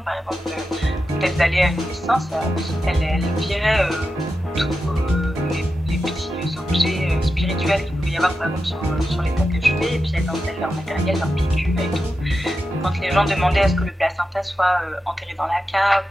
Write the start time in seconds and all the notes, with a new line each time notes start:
0.31 snare
0.46 snare
0.57 snare
0.71 snare
0.81 F1 D#3 G#3 C4 F4, muted clean electric guitar stroke, kick, closed hi-hat, low conga, shekere
0.97 muted fingered electric bass stroke, muted clean electric guitar stroke, kick
1.09 F1 D3 D#3 G#3 A#3 D#4 F4 G#4, closed hi-hat, claves, shekere
1.22 muted clean electric guitar stroke, snare, high conga
1.35 D#2 D#3, closed hi-hat, shekere
1.50 muted clean electric guitar stroke
1.62 F3, kick, open hi-hat, high conga, low conga, claves, shekere
1.77 A#3 D#4 G#4, muted clean electric guitar stroke, snare
1.88 muted clean electric guitar stroke, closed hi-hat, claves, shekere
2.03 D#3 C4 F4, high conga
2.14 D#3, muted clean electric guitar stroke, closed hi-hat, high conga, shekere
2.29 A#3 D#4, snare, closed hi-hat
2.34 G#4
2.41 F2 F3 G#3 C4 F4, closed hi-hat, high conga, claves, shekere
2.56 muted clean electric guitar stroke, snare, high conga
2.67 A#3, muted clean electric guitar stroke, snare, closed hi-hat, high conga, low conga, shekere
2.72 D#4 G#4
2.82 D#2 G#3 C4 F4, kick, closed hi-hat, high conga, claves
2.94 C2 D#3, kick, closed hi-hat, low conga, shekere
3.10 F3, muted clean electric guitar stroke, kick
3.21 F2 D#3 G#3 A#3 C4 D#4 F4, snare, closed hi-hat, claves, shekere
3.25 G#4
3.36 D#3, muted clean electric guitar stroke, snare, closed hi-hat, high conga
3.48 C2, closed hi-hat, shekere
3.63 D3, muted clean electric guitar stroke
3.74 kick, open hi-hat, high conga, low conga, claves, shekere
3.90 A#3 D#4 G#4, muted clean electric guitar stroke, snare
4.01 muted clean electric guitar stroke, closed hi-hat, claves, shekere
4.15 D#3 G#3 C4 F4, snare
4.27 F2, muted clean electric guitar stroke, closed hi-hat, high conga, shekere
4.44 A#3 D#4 G#4
4.55 C2 D3 D#3 G#3 C4 F4, closed hi-hat, high conga, claves, shekere
4.69 muted clean electric guitar stroke, snare, high conga
4.81 D#2 A#3 D#4 G#4, muted clean electric guitar stroke, closed hi-hat, low conga, shekere
4.96 C4 F4, muted clean electric guitar stroke, kick, closed hi-hat, claves
5.08 F1 F3, kick, closed hi-hat, shekere
5.24 muted clean electric guitar stroke, muted fingered electric bass stroke, kick
5.35 F1 D3 D#3 G#3 A#3 C4 D#4 F4 G#4, closed hi-hat, claves, shekere
5.50 muted clean electric guitar stroke, snare, high conga
5.62 D#2 D#3, closed hi-hat, shekere
5.77 muted clean electric guitar stroke
5.88 F3, kick, open hi-hat, high conga, low conga, claves, shekere
6.03 A#3 D#4 G#4, muted clean electric guitar stroke, snare
6.15 muted clean electric guitar stroke, closed hi-hat, claves, shekere
6.30 D#3 G#3 C4 F4
6.42 D#3, muted clean electric guitar stroke, closed hi-hat, high conga, low conga, shekere
6.56 A#3 D#4 G#4, closed hi-hat
6.68 F2 D#3 F3 G#3 C4 F4, closed hi-hat, high conga, claves, shekere
6.84 muted clean electric guitar stroke, snare
6.95 D3 A#3 D#4 G#4, muted clean electric guitar stroke, closed hi-hat, high conga, low conga, shekere
7.09 D#2 G#3 C4 F4, kick, closed hi-hat, high conga, claves
7.22 C2 D#3, kick, closed hi-hat, low conga, shekere
7.37 F3, muted clean electric guitar stroke, kick
7.48 F2 D#3 G#3 A#3 C4 D#4 F4 G#4, closed hi-hat, claves, shekere
7.63 D#3, muted clean electric guitar stroke, snare, closed hi-hat, high conga
7.75 C2, closed hi-hat, shekere
7.90 D3, muted clean electric guitar stroke
8.03 kick, open hi-hat, high conga, low conga, claves, shekere
8.17 A#3 D#4 G#4, muted clean electric guitar stroke, snare
8.29 muted clean electric guitar stroke, closed hi-hat, claves, shekere
8.43 D#3 G#3 C4 F4, high conga
8.56 F2, muted clean electric guitar stroke, closed hi-hat, high conga, shekere
8.70 A#3 D#4 G#4
8.81 C2 D3 D#3 G#3 C4 F4, closed hi-hat, high conga, claves, shekere
8.96 muted clean electric guitar stroke, kick, snare, high conga
9.09 D#2 A#3 D#4 F4, muted clean electric guitar stroke, closed hi-hat, low conga, shekere
9.23 G#3 C4 F4, kick, closed hi-hat, claves
9.37 F1 F3, kick, closed hi-hat, shekere
9.52 muted fingered electric bass stroke, muted clean electric guitar stroke, kick
9.62 F1 D3 D#3 G#3 A#3 C4 D#4 F4 G#4, closed hi-hat, claves, shekere
9.77 muted clean electric guitar stroke, snare, high conga
9.89 D#2 D#3, closed hi-hat, shekere
10.04 muted clean electric guitar stroke
10.17 F3, kick, open hi-hat, high conga, low conga, claves, shekere
10.31 A#3 D#4 G#4, muted clean electric guitar stroke, snare
10.43 muted clean electric guitar stroke, closed hi-hat, claves, shekere
10.57 D#3 G#3 C4 F4, high conga
10.70 D#3, muted clean electric guitar stroke, snare, closed hi-hat, high conga, shekere
10.86 A#3 D#4 G#4, closed hi-hat
10.95 F2 D#3 F3 G#3 F4, closed hi-hat, high conga, claves, shekere
11.11 muted clean electric guitar stroke, snare, high conga
11.23 D3 A#3 D#4 G#4, muted clean electric guitar stroke, closed hi-hat, high conga, low conga, shekere
11.38 D#2 G#3 C4 F4, kick, closed hi-hat, claves
11.50 C2 D#3, kick, closed hi-hat, shekere
11.65 F3, muted clean electric guitar stroke, kick
11.76 F2 D#3 G#3 A#3 D#4 F4 G#4, muted clean electric guitar stroke, snare, closed hi-hat, claves, shekere
11.92 D#3, muted clean electric guitar stroke, snare, closed hi-hat, high conga
12.03 C2, closed hi-hat, shekere
12.19 D3, muted clean electric guitar stroke
12.30 kick, open hi-hat, high conga, low conga, claves, shekere
12.44 A#3 D#4 G#4, muted clean electric guitar stroke, snare
12.56 muted clean electric guitar stroke, closed hi-hat, claves, shekere
12.71 D#3 G#3 C4 F4
12.84 F2 G#5, muted clean electric guitar stroke, closed hi-hat, high conga, low conga, shekere
12.97 A#3 D#4 G#4
13.09 C2 D3 D#3 G#3 C4 F4 F5, closed hi-hat, high conga, claves, shekere
13.25 muted clean electric guitar stroke, snare, high conga
13.36 D#2 A#3 D#4 G#4 D5, muted clean electric guitar stroke, closed hi-hat, high conga, low conga, shekere
13.51 G#3 C4 F4, kick, closed hi-hat, claves
13.62 F1 F3, kick, closed hi-hat, low conga, shekere
13.78 muted clean electric guitar stroke, muted fingered electric bass stroke, kick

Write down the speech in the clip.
Par exemple, quand elles allaient à une naissance, elles, elles viraient tous les, les, petits objets spirituels qu'il pouvait y avoir, par exemple, sur, sur les tables de chevet, et puis elles installent leur matériel, leur piqûre et tout quand les gens demandaient à ce que le placenta soit euh, enterré dans la cave,